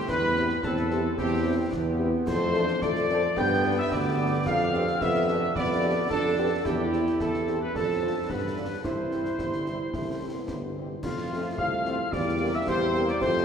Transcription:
0.08 tuba E2, trombone section G3, woodwind section B4, trumpet section B4, piccolo B5, concert bass drum, snare, crash
0.36 trombone section B3, french horn section C4 E4 G4, snare
0.50 snare
0.63 tuba E2, trombone section C4, woodwind section A4, trumpet section A4, piccolo A5, concert bass drum, snare
0.77 snare
0.90 french horn section C4 E4 G4, snare
1.17 tuba E2, trombone section C4, woodwind section G4, trumpet section G4, piccolo G5, concert bass drum, snare
1.45 french horn section C4 E4 G4
1.72 tuba E2, trombone section B3, concert bass drum, snare
1.99 french horn section C4 E4 G4
2.27 tuba F2, trombone section A3, trumpet section C5, woodwind section C5, piccolo C6, concert bass drum, snare, crash
2.54 french horn section A3 D4 A4, trombone section D4, snare
2.68 snare
2.82 tuba F2, trombone section A3, trumpet section D5, woodwind section D5, piccolo D6, concert bass drum, snare
2.96 snare
3.09 french horn section A3 D4 A4, trombone section C4, snare
3.36 tuba G2, trombone section B3, trumpet section G5, woodwind section G5, piccolo G6, concert bass drum, snare
3.63 french horn section B3 D4 G4
3.78 woodwind section E5, trumpet section E5, piccolo E6
3.91 tuba D2, woodwind section D5, trumpet section D5, piccolo D6, concert bass drum, snare
4.18 french horn section B3 D4 G4
4.46 tuba F2, trombone section D4, woodwind section F5, trumpet section F5, piccolo F6, concert bass drum, snare, crash
4.73 french horn section B3 D4 G4, trombone section C4, snare
4.87 snare
5.01 tuba F2, trombone section B3, trumpet section E5, woodwind section E5, piccolo E6, concert bass drum, snare
5.15 snare
5.28 french horn section B3 D4 G4, trombone section D4, snare
5.56 tuba F2, trombone section B3, trumpet section D5, woodwind section D5, piccolo D6, concert bass drum, snare
5.83 french horn section B3 D4 G4
6.10 tuba F2, trombone section D4, trumpet section A4, woodwind section A4, piccolo A5, concert bass drum, snare
6.38 french horn section B3 D4 G4
6.65 tuba E2, trombone section E4, trumpet section G4, woodwind section G4, piccolo G5, concert bass drum, snare, crash
6.93 french horn section C4 E4 G4, snare
7.07 snare
7.20 tuba E2, trumpet section A4, woodwind section A4, piccolo A5, concert bass drum, snare
7.34 snare
7.48 french horn section C4 E4 G4, snare
7.62 woodwind section B4, trumpet section B4, piccolo B5
7.74 tuba F2, trombone section D4, woodwind section A4, trumpet section A4, piccolo A5, concert bass drum, snare
8.02 trombone section C4, french horn section C4 D4 F4
8.29 tuba G2, trombone section B3, woodwind section B4, trumpet section B4, piccolo B5, concert bass drum, snare
8.56 french horn section G3 D4 F4, trombone section D4
8.84 tuba C2, trombone section E4, trumpet section C5, woodwind section C5, piccolo C6, concert bass drum, snare, crash
9.11 french horn section G3 C4 E4, snare
9.25 snare
9.39 tuba G1, euphonium G3, concert bass drum, snare
9.53 snare
9.66 french horn section G3 C4 E4, snare
9.93 tuba C2, euphonium A3, concert bass drum, snare
10.21 french horn section G3 C4 E4
10.35 euphonium B3
10.48 tuba G1, concert bass drum, snare
10.76 french horn section G3 C4 E4
11.03 tuba F2, trombone section F3 A3, woodwind section F4, trumpet section F4, piccolo F5, concert bass drum, snare, crash
11.31 french horn section A3 C4 F4
11.57 tuba C2, euphonium F4, woodwind section F5, trumpet section F5, piccolo F6, concert bass drum
11.85 french horn section A3 C4 F4, snare
12.12 tuba E2, trombone section G3 A#3, euphonium G4, woodwind section D5, trumpet section D5, piccolo D6, concert bass drum, snare
12.40 french horn section A#3 C4 G4
12.53 woodwind section E5, trumpet section E5, piccolo E6
12.67 tuba E2, euphonium G4, woodwind section C5, trumpet section C5, piccolo C6, concert bass drum, snare
12.94 french horn section A#3 C4 G4, snare
13.08 woodwind section D5, trumpet section D5, piccolo D6, snare
13.21 tuba F2, trombone section F3 A3, euphonium C4, woodwind section C5, trumpet section C5, piccolo C6, concert bass drum, snare, crash

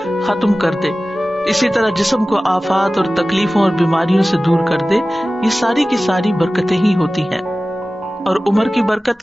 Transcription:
Already playing: steel tongue drum A5
0.04 steel tongue drum F#3 F#4, trumpet B4
0.23 steel tongue drum G#5
0.41 steel tongue drum F#3 C6
0.60 steel tongue drum F#4, trumpet C#5
0.78 steel tongue drum C6
1.14 steel tongue drum A4, trumpet D5
1.51 steel tongue drum C#5 A5, trumpet D5
1.63 trumpet C#5
1.89 steel tongue drum C6
2.08 steel tongue drum A5 C6
2.27 steel tongue drum C#4
2.45 steel tongue drum C6
2.63 trumpet F#4, steel tongue drum C#5
2.83 trumpet G#4, steel tongue drum A5
3.00 steel tongue drum E3 E4, trumpet F#4
3.20 steel tongue drum F#5
3.37 steel tongue drum E3 C6
3.57 steel tongue drum E4
3.74 steel tongue drum B5
4.11 trumpet G#4, steel tongue drum B4
4.48 trumpet E4, steel tongue drum B4 G#5
4.85 steel tongue drum B5
5.05 steel tongue drum G#5 C6
5.23 steel tongue drum B3, trumpet F#4
5.43 steel tongue drum B5
5.60 steel tongue drum B4
5.80 trumpet G#4, steel tongue drum G#5
5.97 steel tongue drum F#3 F#4, trumpet F#4
6.17 steel tongue drum G#5
6.34 steel tongue drum F#3 C6
6.54 steel tongue drum F#4
6.71 steel tongue drum C6
7.08 steel tongue drum C#5
7.45 steel tongue drum C#5 A5
7.82 steel tongue drum C6
8.02 steel tongue drum A5 C6
8.20 steel tongue drum C#4
8.39 steel tongue drum C6
8.55 trumpet A4, steel tongue drum C#5
8.76 steel tongue drum A5

